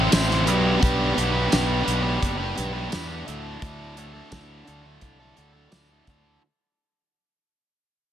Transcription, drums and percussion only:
0.12 snare, closed hi-hat, tambourine
0.31 snare
0.47 closed hi-hat
0.83 kick, closed hi-hat
1.18 closed hi-hat
1.52 snare, closed hi-hat, tambourine
1.88 closed hi-hat
2.23 kick, closed hi-hat
2.58 closed hi-hat
2.92 snare, closed hi-hat, tambourine
3.28 closed hi-hat
3.62 kick, closed hi-hat
3.97 closed hi-hat
4.32 kick, snare, closed hi-hat, tambourine
4.67 closed hi-hat
5.01 kick, closed hi-hat
5.37 closed hi-hat
5.72 snare, closed hi-hat, tambourine
6.07 kick, closed hi-hat

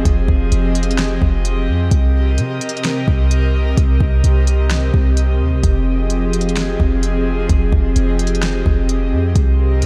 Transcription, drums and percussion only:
0.05 kick, closed hi-hat
0.28 kick
0.52 closed hi-hat
0.75 closed hi-hat
0.83 closed hi-hat
0.91 closed hi-hat
0.98 snare, closed hi-hat
1.22 kick
1.45 closed hi-hat
1.91 kick, closed hi-hat
2.38 closed hi-hat
2.61 closed hi-hat
2.69 closed hi-hat
2.77 closed hi-hat
2.84 snare, closed hi-hat
3.08 kick
3.31 closed hi-hat
3.77 kick, closed hi-hat
4.00 kick
4.24 closed hi-hat
4.47 closed hi-hat
4.70 snare, closed hi-hat
4.94 kick
5.17 closed hi-hat
5.63 kick, closed hi-hat
6.10 closed hi-hat
6.33 closed hi-hat
6.41 closed hi-hat
6.49 closed hi-hat
6.56 snare, closed hi-hat
6.80 kick
7.03 closed hi-hat
7.49 kick, closed hi-hat
7.73 kick
7.96 closed hi-hat
8.19 closed hi-hat
8.27 closed hi-hat
8.35 closed hi-hat
8.42 snare, closed hi-hat
8.66 kick
8.89 closed hi-hat
9.36 kick, closed hi-hat
9.82 closed hi-hat

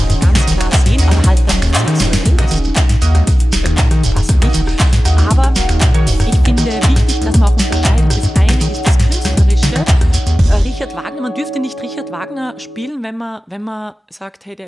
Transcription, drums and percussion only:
0.10 closed hi-hat, shekere
0.22 kick, closed hi-hat, ride, shekere
0.35 finger snap, cross-stick, snare, closed hi-hat
0.47 open hi-hat, ride, shekere
0.61 finger snap, closed hi-hat, shekere
0.73 kick, cross-stick, snare, clap, closed hi-hat, ride, shekere
0.86 snare, closed hi-hat
0.98 snare, open hi-hat, ride, shekere
1.11 cross-stick, snare, closed hi-hat, shekere
1.24 kick, closed hi-hat, ride, shekere
1.37 closed hi-hat
1.49 cross-stick, snare, clap, open hi-hat, ride, shekere
1.62 finger snap, closed hi-hat, shekere
1.74 clap, closed hi-hat, ride, shekere
1.88 cross-stick, snare, closed hi-hat
1.99 snare, open hi-hat, ride, shekere
2.13 snare, closed hi-hat, ride, shekere
2.25 kick, closed hi-hat, ride, shekere
2.39 finger snap, cross-stick, snare, closed hi-hat
2.51 open hi-hat, ride, shekere
2.64 shekere
2.76 kick, cross-stick, snare, clap, closed hi-hat, ride, shekere
2.89 snare, closed hi-hat
3.02 open hi-hat, ride, shekere
3.15 cross-stick, snare, closed hi-hat, shekere
3.27 kick, closed hi-hat, ride, shekere
3.40 closed hi-hat
3.52 cross-stick, snare, open hi-hat, ride, shekere
3.66 finger snap, closed hi-hat, ride, shekere
3.78 kick, snare, clap, closed hi-hat, ride, shekere
3.91 cross-stick, snare, closed hi-hat
4.03 open hi-hat, ride, shekere
4.16 closed hi-hat, shekere
4.28 kick, cross-stick, closed hi-hat, ride, shekere
4.42 finger snap, snare, closed hi-hat
4.53 open hi-hat, ride, shekere
4.67 cross-stick, shekere
4.79 kick, snare, clap, closed hi-hat, ride, shekere
4.93 snare, closed hi-hat
5.05 cross-stick, snare, open hi-hat, ride, shekere
5.18 snare, closed hi-hat, shekere
5.30 kick, closed hi-hat, ride, shekere
5.44 cross-stick, closed hi-hat
5.56 snare, open hi-hat, ride, shekere
5.69 finger snap, snare, closed hi-hat, shekere
5.81 kick, cross-stick, snare, clap, closed hi-hat, ride, shekere
5.94 closed hi-hat
6.07 open hi-hat, shekere
6.20 cross-stick, closed hi-hat, shekere
6.32 kick, closed hi-hat, shekere
6.45 finger snap, closed hi-hat
6.57 cross-stick, open hi-hat, shekere
6.71 shekere
6.82 kick, clap, closed hi-hat, shekere
6.96 cross-stick, snare, closed hi-hat
7.09 open hi-hat, shekere
7.22 closed hi-hat, shekere
7.34 kick, cross-stick, closed hi-hat, shekere
7.47 closed hi-hat
7.59 snare, open hi-hat, shekere
7.72 finger snap, cross-stick, closed hi-hat, shekere
7.84 kick, clap, closed hi-hat, shekere
7.98 closed hi-hat
8.10 cross-stick, open hi-hat, shekere
8.23 closed hi-hat, shekere
8.36 kick, closed hi-hat, shekere
8.49 finger snap, cross-stick, snare, closed hi-hat
8.61 open hi-hat, shekere
8.74 shekere
8.86 kick, cross-stick, clap, closed hi-hat, shekere
9.00 snare, closed hi-hat
9.12 open hi-hat, shekere
9.25 cross-stick, snare, closed hi-hat, shekere
9.37 kick, closed hi-hat, shekere
9.50 closed hi-hat
9.63 cross-stick, snare, open hi-hat, shekere
9.75 finger snap, closed hi-hat, shekere
9.88 kick, clap, closed hi-hat, shekere
10.01 cross-stick, closed hi-hat
10.13 open hi-hat, shekere
10.27 closed hi-hat, shekere
10.39 kick, floor tom, crash

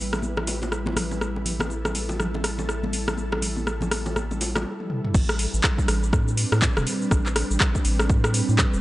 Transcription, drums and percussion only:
0.13 cross-stick, low bongo, muted conga, shaker
0.22 high conga, shaker
0.37 cross-stick, low bongo, muted conga
0.47 open hi-hat, high bongo, shaker
0.62 high bongo, low bongo, muted conga, shaker
0.72 cross-stick, shaker
0.86 high bongo, low bongo, high conga
0.96 cross-stick, open hi-hat, muted conga, low conga, shaker
1.11 low bongo, shaker
1.21 cross-stick, muted conga, shaker
1.36 low bongo
1.46 open hi-hat, muted conga, low conga, shaker
1.59 cross-stick, low bongo, high conga, shaker
1.70 muted conga, shaker
1.85 cross-stick, low bongo, shaker
1.95 open hi-hat, high conga, shaker
2.09 high bongo, low bongo, muted conga, shaker
2.20 cross-stick, low conga, shaker
2.34 low bongo, muted conga
2.44 cross-stick, open hi-hat, shaker
2.59 low bongo, muted conga, high conga, shaker
2.69 cross-stick, shaker
2.83 low bongo, high conga
2.93 open hi-hat, muted conga, shaker
3.08 cross-stick, low bongo, shaker
3.17 muted conga, high conga, shaker
3.32 cross-stick, low bongo
3.42 open hi-hat, muted conga, low conga, shaker
3.56 low bongo, high conga, shaker
3.67 cross-stick, muted conga, shaker
3.81 low bongo, low conga, shaker
3.91 cross-stick, open hi-hat, high conga, shaker
4.06 high bongo, low bongo, muted conga, shaker
4.16 cross-stick, high conga, shaker
4.31 low bongo, muted conga, shaker
4.41 open hi-hat, high bongo, shaker
4.55 cross-stick, high bongo, low bongo, muted conga, high conga, shaker
4.80 high tom
4.90 mid tom
5.05 mid tom
5.14 kick, crash, shaker
5.29 cross-stick, shaker
5.39 open hi-hat, shaker
5.54 shaker
5.64 kick, cross-stick, clap, shaker
5.78 kick, shaker
5.88 cross-stick, open hi-hat, shaker
6.03 shaker
6.13 kick, cross-stick, shaker
6.28 shaker
6.37 open hi-hat, shaker
6.52 cross-stick, shaker
6.62 kick, clap, shaker
6.77 cross-stick, mid tom, shaker
6.87 open hi-hat, shaker
7.02 shaker
7.11 kick, cross-stick, shaker
7.26 clap, shaker
7.36 cross-stick, open hi-hat, shaker
7.51 shaker
7.60 kick, cross-stick, clap, shaker
7.75 kick, shaker
7.85 open hi-hat, shaker
7.99 cross-stick, shaker
8.10 kick, shaker
8.24 cross-stick, shaker
8.34 open hi-hat, shaker
8.49 shaker
8.59 kick, cross-stick, clap, shaker
8.74 shaker

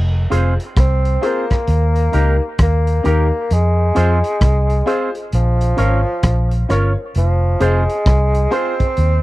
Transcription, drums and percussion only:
0.32 closed hi-hat
0.60 closed hi-hat
0.76 kick, cross-stick, closed hi-hat
1.05 closed hi-hat
1.23 closed hi-hat
1.50 kick, cross-stick, closed hi-hat
1.67 closed hi-hat
1.96 closed hi-hat
2.13 closed hi-hat
2.58 kick, cross-stick, closed hi-hat
2.87 closed hi-hat
3.05 closed hi-hat
3.50 closed hi-hat
3.96 closed hi-hat
4.24 closed hi-hat
4.41 kick, cross-stick, closed hi-hat
4.70 closed hi-hat
4.87 closed hi-hat
5.15 closed hi-hat
5.32 closed hi-hat
5.61 closed hi-hat
5.78 closed hi-hat
6.23 kick, cross-stick, closed hi-hat
6.51 closed hi-hat
6.70 cross-stick, closed hi-hat
7.15 closed hi-hat
7.60 closed hi-hat
7.89 closed hi-hat
8.06 kick, cross-stick, closed hi-hat
8.35 closed hi-hat
8.52 closed hi-hat
8.80 kick, closed hi-hat
8.97 closed hi-hat

